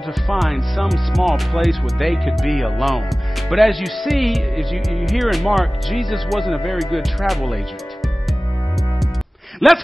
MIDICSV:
0, 0, Header, 1, 5, 480
1, 0, Start_track
1, 0, Tempo, 491803
1, 406, Time_signature, 4, 2, 24, 8
1, 8992, End_track
2, 0, Start_track
2, 0, Title_t, "Harp"
2, 0, Program_c, 0, 46
2, 0, Note_on_c, 0, 73, 75
2, 0, Note_on_c, 0, 76, 97
2, 163, Note_on_c, 0, 74, 90
2, 170, Note_off_c, 0, 76, 0
2, 222, Note_off_c, 0, 73, 0
2, 407, Note_on_c, 0, 75, 96
2, 466, Note_off_c, 0, 74, 0
2, 2086, Note_on_c, 0, 76, 75
2, 2145, Note_off_c, 0, 75, 0
2, 2332, Note_on_c, 0, 78, 101
2, 3761, Note_off_c, 0, 76, 0
2, 3765, Note_on_c, 0, 76, 80
2, 3901, Note_off_c, 0, 78, 0
2, 4008, Note_on_c, 0, 73, 77
2, 4246, Note_off_c, 0, 73, 0
2, 4250, Note_on_c, 0, 73, 105
2, 5447, Note_off_c, 0, 76, 0
2, 5931, Note_on_c, 0, 74, 84
2, 5990, Note_off_c, 0, 73, 0
2, 6168, Note_on_c, 0, 76, 92
2, 7607, Note_on_c, 0, 73, 75
2, 7666, Note_off_c, 0, 74, 0
2, 7845, Note_on_c, 0, 74, 87
2, 7850, Note_off_c, 0, 76, 0
2, 7903, Note_off_c, 0, 73, 0
2, 8087, Note_on_c, 0, 75, 99
2, 8145, Note_off_c, 0, 74, 0
2, 8992, Note_off_c, 0, 75, 0
2, 8992, End_track
3, 0, Start_track
3, 0, Title_t, "Flute section"
3, 0, Program_c, 1, 73
3, 0, Note_on_c, 1, 62, 75
3, 0, Note_on_c, 1, 71, 71
3, 0, Note_on_c, 1, 76, 71
3, 0, Note_on_c, 1, 79, 85
3, 115, Note_off_c, 1, 79, 0
3, 367, Note_off_c, 1, 76, 0
3, 368, Note_off_c, 1, 62, 0
3, 408, Note_on_c, 1, 78, 85
3, 409, Note_on_c, 1, 63, 81
3, 409, Note_on_c, 1, 66, 70
3, 2101, Note_off_c, 1, 71, 0
3, 2308, Note_off_c, 1, 63, 0
3, 2308, Note_off_c, 1, 78, 0
3, 2327, Note_on_c, 1, 61, 79
3, 2327, Note_on_c, 1, 69, 71
3, 2328, Note_on_c, 1, 76, 86
3, 3976, Note_off_c, 1, 66, 0
3, 4009, Note_off_c, 1, 61, 0
3, 4227, Note_off_c, 1, 69, 0
3, 4227, Note_off_c, 1, 76, 0
3, 4244, Note_on_c, 1, 71, 71
3, 4245, Note_on_c, 1, 62, 75
3, 4245, Note_on_c, 1, 67, 70
3, 4245, Note_on_c, 1, 76, 86
3, 7831, Note_off_c, 1, 76, 0
3, 8047, Note_off_c, 1, 62, 0
3, 8047, Note_off_c, 1, 67, 0
3, 8087, Note_on_c, 1, 63, 77
3, 8087, Note_on_c, 1, 66, 71
3, 8087, Note_on_c, 1, 78, 86
3, 8992, Note_off_c, 1, 63, 0
3, 8992, Note_off_c, 1, 66, 0
3, 8992, Note_off_c, 1, 71, 0
3, 8992, Note_off_c, 1, 78, 0
3, 8992, End_track
4, 0, Start_track
4, 0, Title_t, "808-style bass"
4, 0, Program_c, 2, 38
4, 167, Note_on_c, 2, 28, 106
4, 397, Note_off_c, 2, 28, 0
4, 407, Note_on_c, 2, 35, 105
4, 766, Note_on_c, 2, 42, 98
4, 781, Note_off_c, 2, 35, 0
4, 880, Note_off_c, 2, 42, 0
4, 887, Note_on_c, 2, 35, 107
4, 1117, Note_off_c, 2, 35, 0
4, 1123, Note_on_c, 2, 35, 107
4, 1585, Note_off_c, 2, 35, 0
4, 1603, Note_on_c, 2, 35, 102
4, 2086, Note_on_c, 2, 39, 101
4, 2101, Note_off_c, 2, 35, 0
4, 2314, Note_off_c, 2, 39, 0
4, 2326, Note_on_c, 2, 30, 113
4, 3017, Note_off_c, 2, 30, 0
4, 3043, Note_on_c, 2, 30, 110
4, 3286, Note_on_c, 2, 31, 100
4, 3301, Note_off_c, 2, 30, 0
4, 3466, Note_on_c, 2, 30, 95
4, 3480, Note_off_c, 2, 31, 0
4, 3637, Note_off_c, 2, 30, 0
4, 4006, Note_on_c, 2, 30, 97
4, 4236, Note_off_c, 2, 30, 0
4, 4245, Note_on_c, 2, 28, 104
4, 4605, Note_on_c, 2, 30, 103
4, 4620, Note_off_c, 2, 28, 0
4, 4719, Note_off_c, 2, 30, 0
4, 4727, Note_on_c, 2, 28, 105
4, 4957, Note_off_c, 2, 28, 0
4, 4963, Note_on_c, 2, 28, 105
4, 5425, Note_off_c, 2, 28, 0
4, 5443, Note_on_c, 2, 28, 99
4, 6845, Note_off_c, 2, 28, 0
4, 6882, Note_on_c, 2, 28, 104
4, 7460, Note_off_c, 2, 28, 0
4, 7845, Note_on_c, 2, 28, 107
4, 8076, Note_off_c, 2, 28, 0
4, 8086, Note_on_c, 2, 35, 106
4, 8447, Note_on_c, 2, 42, 100
4, 8462, Note_off_c, 2, 35, 0
4, 8560, Note_off_c, 2, 42, 0
4, 8565, Note_on_c, 2, 35, 109
4, 8796, Note_off_c, 2, 35, 0
4, 8803, Note_on_c, 2, 35, 106
4, 8992, Note_off_c, 2, 35, 0
4, 8992, End_track
5, 0, Start_track
5, 0, Title_t, "Drums"
5, 166, Note_on_c, 9, 36, 93
5, 264, Note_off_c, 9, 36, 0
5, 406, Note_on_c, 9, 36, 108
5, 406, Note_on_c, 9, 42, 70
5, 504, Note_off_c, 9, 36, 0
5, 504, Note_off_c, 9, 42, 0
5, 889, Note_on_c, 9, 42, 79
5, 987, Note_off_c, 9, 42, 0
5, 1123, Note_on_c, 9, 36, 102
5, 1126, Note_on_c, 9, 42, 70
5, 1221, Note_off_c, 9, 36, 0
5, 1224, Note_off_c, 9, 42, 0
5, 1247, Note_on_c, 9, 42, 39
5, 1344, Note_off_c, 9, 42, 0
5, 1367, Note_on_c, 9, 39, 119
5, 1368, Note_on_c, 9, 42, 77
5, 1464, Note_off_c, 9, 39, 0
5, 1465, Note_off_c, 9, 42, 0
5, 1604, Note_on_c, 9, 36, 97
5, 1701, Note_off_c, 9, 36, 0
5, 1846, Note_on_c, 9, 42, 68
5, 1944, Note_off_c, 9, 42, 0
5, 2326, Note_on_c, 9, 42, 66
5, 2424, Note_off_c, 9, 42, 0
5, 2809, Note_on_c, 9, 42, 73
5, 2906, Note_off_c, 9, 42, 0
5, 3043, Note_on_c, 9, 36, 96
5, 3044, Note_on_c, 9, 42, 72
5, 3140, Note_off_c, 9, 36, 0
5, 3141, Note_off_c, 9, 42, 0
5, 3286, Note_on_c, 9, 39, 115
5, 3287, Note_on_c, 9, 42, 73
5, 3383, Note_off_c, 9, 39, 0
5, 3384, Note_off_c, 9, 42, 0
5, 3766, Note_on_c, 9, 42, 71
5, 3864, Note_off_c, 9, 42, 0
5, 4006, Note_on_c, 9, 36, 95
5, 4104, Note_off_c, 9, 36, 0
5, 4246, Note_on_c, 9, 36, 111
5, 4246, Note_on_c, 9, 42, 71
5, 4343, Note_off_c, 9, 36, 0
5, 4343, Note_off_c, 9, 42, 0
5, 4728, Note_on_c, 9, 42, 76
5, 4826, Note_off_c, 9, 42, 0
5, 4963, Note_on_c, 9, 36, 99
5, 4966, Note_on_c, 9, 42, 74
5, 5060, Note_off_c, 9, 36, 0
5, 5063, Note_off_c, 9, 42, 0
5, 5085, Note_on_c, 9, 42, 41
5, 5183, Note_off_c, 9, 42, 0
5, 5206, Note_on_c, 9, 39, 117
5, 5207, Note_on_c, 9, 42, 76
5, 5304, Note_off_c, 9, 39, 0
5, 5305, Note_off_c, 9, 42, 0
5, 5443, Note_on_c, 9, 36, 102
5, 5541, Note_off_c, 9, 36, 0
5, 5685, Note_on_c, 9, 42, 69
5, 5783, Note_off_c, 9, 42, 0
5, 6165, Note_on_c, 9, 42, 72
5, 6262, Note_off_c, 9, 42, 0
5, 6648, Note_on_c, 9, 42, 79
5, 6746, Note_off_c, 9, 42, 0
5, 6882, Note_on_c, 9, 36, 98
5, 6885, Note_on_c, 9, 42, 76
5, 6980, Note_off_c, 9, 36, 0
5, 6982, Note_off_c, 9, 42, 0
5, 7005, Note_on_c, 9, 42, 40
5, 7103, Note_off_c, 9, 42, 0
5, 7126, Note_on_c, 9, 39, 118
5, 7127, Note_on_c, 9, 42, 73
5, 7224, Note_off_c, 9, 39, 0
5, 7225, Note_off_c, 9, 42, 0
5, 7605, Note_on_c, 9, 42, 68
5, 7703, Note_off_c, 9, 42, 0
5, 7846, Note_on_c, 9, 36, 93
5, 7944, Note_off_c, 9, 36, 0
5, 8085, Note_on_c, 9, 42, 72
5, 8086, Note_on_c, 9, 36, 110
5, 8183, Note_off_c, 9, 42, 0
5, 8184, Note_off_c, 9, 36, 0
5, 8569, Note_on_c, 9, 42, 78
5, 8667, Note_off_c, 9, 42, 0
5, 8803, Note_on_c, 9, 36, 96
5, 8806, Note_on_c, 9, 42, 74
5, 8901, Note_off_c, 9, 36, 0
5, 8904, Note_off_c, 9, 42, 0
5, 8926, Note_on_c, 9, 42, 39
5, 8992, Note_off_c, 9, 42, 0
5, 8992, End_track
0, 0, End_of_file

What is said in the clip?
to find some small place where they could be alone. But as you see, as you, you hear in Mark, Jesus wasn't a very good travel agent. Let's